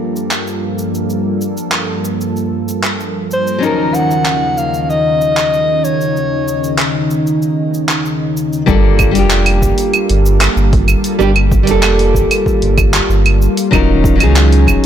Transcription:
0.00 3.58 G2 medium
0.00 3.58 F3 medium
0.00 3.57 G3 medium
0.00 3.58 A#3 medium
0.00 3.58 D4 medium
0.00 3.59 F4 medium
0.00 3.58 A4 medium
0.00 3.61 A4 medium
0.16 cabasa medium
0.31 clap medium
0.31 cabasa soft
0.47 cabasa soft
0.78 cabasa medium
0.95 cabasa soft
1.10 cabasa soft
1.41 cabasa medium
1.57 cabasa soft
1.72 clap medium
1.72 cabasa soft
2.05 cabasa medium
2.21 cabasa soft
2.37 cabasa soft
2.68 cabasa medium
2.84 clap medium
2.84 cabasa soft
3.00 cabasa soft
3.31 3.66 C5 medium
3.31 cabasa medium
3.47 cabasa soft
3.58 8.64 C#3 medium
3.58 8.62 F#3 medium
3.58 8.63 C#4 medium
3.58 8.64 D#4 medium
3.63 8.64 D#2 medium
3.63 8.64 D#3 medium
3.63 8.65 F3 medium
3.63 8.64 D#4 medium
3.63 3.96 A#4 medium
3.63 8.66 A#4 medium
3.63 cabasa soft
3.94 4.59 F#5 loud
3.94 cabasa medium
4.11 cabasa soft
4.26 clap medium
4.26 cabasa soft
4.58 4.82 F5 medium
4.58 cabasa medium
4.74 cabasa soft
4.82 4.92 F5 medium
4.90 5.86 D#5 loud
4.90 cabasa soft
5.21 cabasa medium
5.37 clap medium
5.37 cabasa soft
5.54 cabasa soft
5.84 6.79 C#5 medium
5.84 cabasa medium
6.01 cabasa soft
6.17 cabasa soft
6.48 cabasa medium
6.64 cabasa soft
6.78 clap medium
6.78 cabasa soft
7.11 cabasa medium
7.27 cabasa soft
7.42 cabasa soft
7.74 cabasa medium
7.89 clap medium
7.89 cabasa soft
8.05 cabasa soft
8.37 cabasa medium
8.53 cabasa soft
8.66 9.17 G1 medium
8.66 9.10 G3 medium
8.66 13.69 G3 medium
8.66 9.11 A#3 medium
8.66 13.69 A#3 medium
8.66 9.11 D4 medium
8.66 14.85 F4 medium
8.66 9.12 F4 medium
8.66 13.69 A4 medium
8.66 9.12 A4 loud
8.66 kick loud
8.66 cabasa soft
8.99 kick medium
8.99 cabasa medium
8.99 claves medium
9.11 9.64 F1 medium
9.11 11.14 G3 medium
9.11 11.15 A#3 medium
9.11 11.16 D4 medium
9.15 11.17 F4 medium
9.15 11.18 G4 medium
9.15 open hi-hat medium
9.15 cabasa soft
9.31 clap medium
9.31 cabasa soft
9.46 open hi-hat soft
9.46 claves medium
9.62 9.73 G1 loud
9.62 kick medium
9.62 cabasa medium
9.78 open hi-hat medium
9.78 cabasa soft
9.94 cabasa soft
9.94 claves medium
10.09 10.49 G1 medium
10.09 open hi-hat soft
10.26 cabasa medium
10.41 clap medium
10.41 open hi-hat medium
10.41 cabasa soft
10.41 claves medium
10.56 10.96 G1 medium
10.56 cabasa soft
10.73 kick loud
10.73 open hi-hat soft
10.88 cabasa medium
10.88 claves medium
11.04 open hi-hat medium
11.04 cabasa soft
11.19 11.69 G1 medium
11.19 11.30 G3 loud
11.19 11.30 A#3 medium
11.19 11.30 D4 medium
11.19 11.31 G4 loud
11.19 cabasa soft
11.36 claves medium
11.52 kick loud
11.52 cabasa medium
11.63 13.67 G3 medium
11.63 13.68 A#3 medium
11.63 13.69 D4 medium
11.67 12.16 F1 medium
11.67 11.70 F4 medium
11.67 13.71 A4 loud
11.67 open hi-hat medium
11.67 cabasa soft
11.83 clap medium
11.83 cabasa soft
11.83 claves medium
11.99 open hi-hat soft
12.15 12.26 G1 loud
12.15 kick medium
12.15 cabasa medium
12.31 open hi-hat medium
12.31 cabasa soft
12.31 claves medium
12.46 kick medium
12.46 cabasa soft
12.62 13.01 G1 medium
12.62 open hi-hat soft
12.78 kick loud
12.78 cabasa medium
12.78 claves medium
12.94 clap medium
12.94 open hi-hat medium
12.94 cabasa soft
13.09 13.49 G1 medium
13.09 cabasa soft
13.26 open hi-hat soft
13.26 claves medium
13.42 cabasa medium
13.57 open hi-hat medium
13.57 cabasa soft
13.71 14.22 D#1 loud
13.71 14.85 D#3 medium
13.71 14.14 F#3 medium
13.71 14.85 F#3 medium
13.71 14.16 C#4 medium
13.71 14.85 C#4 medium
13.71 14.16 D#4 medium
13.71 14.17 F4 medium
13.71 14.17 A#4 loud
13.71 kick loud
13.71 cabasa soft
13.71 claves medium
14.04 kick loud
14.04 cabasa medium
14.15 14.85 F#3 medium
14.15 14.85 C#4 medium
14.15 14.85 D#4 medium
14.20 14.69 C#2 medium
14.20 14.85 F4 medium
14.20 14.85 G#4 medium
14.20 open hi-hat medium
14.20 cabasa soft
14.20 claves medium
14.36 clap medium
14.36 cabasa soft
14.52 open hi-hat soft
14.67 14.78 D#1 loud
14.67 kick medium
14.67 cabasa medium
14.67 claves medium

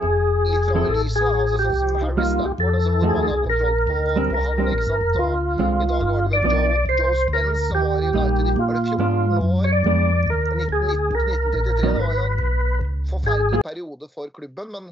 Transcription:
0.00 0.85 F1 medium
0.00 0.93 G#4 medium
0.75 0.88 F3 medium
0.75 0.88 C4 medium
0.75 0.88 E4 medium
0.75 0.89 A4 medium
0.88 1.70 A1 medium
0.88 1.02 A4 medium
1.16 1.56 G#4 loud
1.59 2.03 G4 loud
1.73 2.40 C2 medium
2.02 2.09 D#4 medium
2.17 2.42 G3 medium
2.17 2.42 A#3 medium
2.17 2.43 D#4 medium
2.17 2.46 F4 medium
2.44 2.52 C2 soft
2.44 2.52 G4 medium
2.58 3.12 F2 medium
2.58 3.26 A4 medium
3.02 3.27 F3 medium
3.02 3.28 A3 medium
3.02 3.28 D#4 medium
3.02 3.28 F#4 medium
3.07 3.45 G#4 medium
3.16 3.30 D#2 medium
3.30 3.44 C2 medium
3.45 3.86 A#1 medium
3.50 4.33 A#4 medium
3.87 4.29 D2 medium
4.16 4.29 G3 medium
4.16 4.30 C4 medium
4.16 4.30 D4 medium
4.30 4.72 C2 medium
4.34 5.20 A#4 medium
4.58 4.72 G3 medium
4.58 4.72 C4 medium
4.58 4.72 D4 medium
4.73 4.87 A#1 medium
4.87 5.01 G1 medium
5.01 5.15 F1 medium
5.15 5.57 D2 medium
5.15 6.26 F4 medium
5.58 6.00 C2 medium
5.58 5.84 D3 medium
5.58 5.84 G#3 medium
5.58 5.84 C4 medium
5.58 5.84 F4 medium
6.01 6.42 G1 medium
6.33 6.85 D5 loud
6.43 6.85 B1 medium
6.43 6.69 F3 medium
6.43 6.69 B3 medium
6.43 6.70 D4 medium
6.86 7.27 C2 medium
6.86 7.27 C5 loud
7.28 7.70 D2 loud
7.33 7.71 A#4 medium
7.71 8.12 D#2 medium
7.75 8.61 G4 medium
8.13 8.55 A#1 loud
8.13 8.57 G3 medium
8.13 8.57 A#3 medium
8.13 8.58 D#4 medium
8.56 8.98 A#2 medium
8.56 9.39 F4 medium
8.99 9.40 G#2 medium
8.99 9.24 G#3 medium
8.99 9.25 B3 medium
8.99 9.25 D4 medium
9.41 9.83 F#2 medium
9.64 9.71 C#5 medium
9.72 10.30 D5 loud
9.84 10.26 F2 medium
9.84 10.10 G#3 medium
9.84 10.10 B3 medium
9.84 10.11 D4 medium
10.27 10.68 D#2 medium
10.27 10.68 A#4 medium
10.69 11.11 D2 medium
10.69 11.15 G#4 medium
11.11 11.53 C2 medium
11.11 12.01 A#4 medium
11.54 11.96 A#1 medium
11.83 11.96 F#3 medium
11.83 11.96 B3 medium
11.83 11.97 D#4 medium
11.96 12.38 G#1 medium
11.96 12.79 B4 medium
12.39 12.80 B1 medium
12.81 13.23 C#2 medium
13.24 13.62 G#1 medium
13.24 13.62 G#4 medium
13.52 13.62 F#3 medium
13.52 13.62 A#3 medium
13.52 13.62 F4 medium
13.52 13.62 G#4 medium

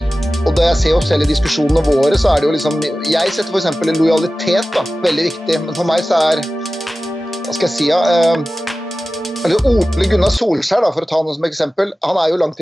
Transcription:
0.00 0.24 G1 loud
0.00 2.33 A#3 medium
0.00 2.33 G4 medium
0.00 5.94 D5 medium
0.11 closed hi-hat medium
0.23 0.55 D2 loud
0.23 closed hi-hat medium
0.34 closed hi-hat medium
0.57 0.78 G1 loud
0.57 kick loud
0.57 closed hi-hat medium
0.79 1.01 G1 loud
0.79 kick medium
1.02 1.23 G2 loud
1.02 closed hi-hat medium
1.13 cross-stick medium
1.24 1.46 A#1 loud
1.24 kick loud
1.24 closed hi-hat medium
1.24 open hi-hat medium
1.36 closed hi-hat medium
1.46 clap loud
1.46 closed hi-hat medium
1.69 1.91 G1 loud
1.69 kick loud
1.69 closed hi-hat medium
1.77 closed hi-hat medium
1.84 closed hi-hat medium
1.92 closed hi-hat soft
2.03 closed hi-hat medium
2.14 2.36 D2 loud
2.14 kick medium
2.14 open hi-hat medium
2.37 5.94 A3 medium
2.37 5.94 F4 medium
2.37 closed hi-hat medium
2.60 closed hi-hat medium
2.71 closed hi-hat medium
2.82 closed hi-hat medium
3.05 closed hi-hat medium
3.12 closed hi-hat medium
3.20 closed hi-hat medium
3.27 clap loud
3.27 closed hi-hat medium
3.35 closed hi-hat medium
3.42 closed hi-hat medium
3.72 closed hi-hat medium
3.84 closed hi-hat medium
3.95 closed hi-hat medium
4.17 closed hi-hat medium
4.62 closed hi-hat medium
4.74 cross-stick medium
4.74 clap medium
4.86 closed hi-hat medium
5.07 clap loud
5.07 closed hi-hat medium
5.30 closed hi-hat medium
5.53 closed hi-hat medium
5.75 closed hi-hat medium
5.98 9.55 A#3 medium
5.98 7.77 G4 medium
5.98 10.37 D5 medium
5.98 closed hi-hat medium
6.20 closed hi-hat medium
6.32 closed hi-hat medium
6.43 closed hi-hat loud
6.66 closed hi-hat medium
6.73 closed hi-hat medium
6.81 closed hi-hat medium
6.88 clap loud
6.88 closed hi-hat medium
6.96 closed hi-hat medium
7.03 closed hi-hat medium
7.33 closed hi-hat medium
7.45 closed hi-hat medium
7.55 closed hi-hat medium
7.78 9.57 A4 medium
7.78 closed hi-hat medium
8.23 closed hi-hat medium
8.35 cross-stick medium
8.46 closed hi-hat medium
8.46 open hi-hat medium
8.57 closed hi-hat medium
8.68 clap loud
8.68 closed hi-hat medium
8.91 closed hi-hat medium
8.99 closed hi-hat medium
9.06 closed hi-hat medium
9.14 closed hi-hat soft
9.25 closed hi-hat medium
9.36 open hi-hat medium
9.59 10.24 D2 loud
9.59 10.37 A3 medium
9.59 10.37 F4 medium
9.59 kick loud
9.59 closed hi-hat medium
9.81 closed hi-hat medium
9.93 closed hi-hat medium
10.04 closed hi-hat medium
10.26 10.37 D2 loud
10.26 kick loud
10.26 closed hi-hat medium
10.34 closed hi-hat medium

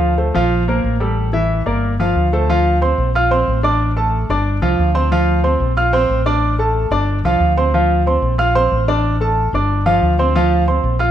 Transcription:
0.00 0.29 D2 medium
0.00 0.12 F3 medium
0.00 0.13 F4 medium
0.00 0.13 F5 medium
0.18 0.32 A3 medium
0.18 0.32 A4 medium
0.18 0.32 C5 medium
0.34 0.81 A#1 medium
0.34 0.62 F3 medium
0.34 0.62 F4 medium
0.34 0.62 F5 medium
0.68 0.95 A#3 medium
0.68 0.95 A#4 medium
0.68 0.95 C5 medium
0.84 1.61 A1 medium
1.00 1.27 G3 medium
1.00 1.28 G4 medium
1.00 1.28 A4 medium
1.33 1.60 E3 medium
1.33 1.60 E4 medium
1.33 1.60 E5 medium
1.66 2.12 G1 medium
1.66 1.93 A#3 medium
1.66 1.93 A#4 medium
1.66 1.93 D5 medium
2.00 2.26 F3 medium
2.00 2.26 F4 medium
2.00 2.27 F5 medium
2.16 2.92 D2 medium
2.33 2.46 A3 medium
2.33 2.46 A4 medium
2.33 2.46 C5 medium
2.50 2.76 F3 medium
2.50 2.76 F4 medium
2.50 2.76 F5 medium
2.82 3.08 C4 medium
2.82 3.08 C5 medium
2.82 3.09 C6 medium
2.98 3.44 A#1 medium
3.15 3.28 F4 medium
3.15 3.28 F5 medium
3.15 3.29 F6 medium
3.31 3.58 C4 medium
3.31 3.58 C5 medium
3.31 3.58 C6 medium
3.48 4.24 A1 medium
3.63 3.90 D4 medium
3.63 3.91 D5 medium
3.63 3.91 D6 medium
3.96 4.23 A3 medium
3.96 4.23 A4 medium
3.96 4.23 A5 medium
4.29 4.59 G1 medium
4.29 4.56 D4 medium
4.29 4.57 D5 medium
4.29 4.57 D6 medium
4.62 4.77 C2 medium
4.62 4.89 F3 medium
4.62 4.89 F4 loud
4.62 4.89 F5 medium
4.79 5.55 D2 loud
4.95 5.08 C4 medium
4.95 5.08 C5 medium
4.95 5.08 C6 medium
5.12 5.38 F3 medium
5.12 5.38 F4 medium
5.12 5.38 F5 loud
5.44 5.71 C4 medium
5.44 5.71 C5 medium
5.44 5.71 C6 medium
5.60 6.06 A#1 medium
5.77 5.90 F4 medium
5.77 5.90 F5 medium
5.77 5.90 F6 medium
5.93 6.20 C4 loud
5.93 6.20 C5 medium
5.93 6.20 C6 medium
6.09 6.85 A1 medium
6.26 6.53 D4 medium
6.26 6.53 D5 medium
6.26 6.53 D6 medium
6.59 6.85 A3 medium
6.59 6.86 A4 medium
6.59 6.86 A5 medium
6.91 7.21 G1 medium
6.91 7.18 D4 medium
6.91 7.18 D5 medium
6.91 7.18 D6 medium
7.24 7.39 C2 medium
7.24 7.51 F3 medium
7.24 7.51 F4 medium
7.24 7.52 F5 medium
7.40 8.16 D2 medium
7.57 7.70 C4 medium
7.57 7.71 C5 medium
7.57 7.71 C6 medium
7.74 8.00 F3 medium
7.74 8.00 F4 medium
7.74 8.01 F5 medium
8.06 8.33 C4 medium
8.06 8.33 C5 medium
8.06 8.33 C6 medium
8.22 8.68 A#1 medium
8.38 8.52 F4 medium
8.38 8.52 F5 medium
8.38 8.52 F6 medium
8.55 8.82 C4 medium
8.55 8.82 C5 medium
8.55 8.82 C6 medium
8.72 9.48 A1 loud
8.88 9.15 D4 medium
8.88 9.15 D5 medium
8.88 9.15 D6 medium
9.21 9.47 A3 medium
9.21 9.47 A4 medium
9.21 9.48 A5 medium
9.53 9.99 G1 loud
9.53 9.80 D4 medium
9.53 9.81 D5 medium
9.53 9.81 D6 medium
9.86 10.13 F3 medium
9.86 10.13 F4 medium
9.86 10.13 F5 medium
10.02 10.78 D2 medium
10.19 10.32 C4 medium
10.19 10.32 C5 medium
10.19 10.33 C6 medium
10.35 10.62 F3 loud
10.35 10.62 F4 medium
10.35 10.62 F5 medium
10.68 10.94 C4 medium
10.68 10.94 C5 medium
10.68 10.95 C6 medium
10.84 11.11 A#1 medium
10.99 11.11 F4 medium
10.99 11.11 F5 medium
10.99 11.11 F6 medium

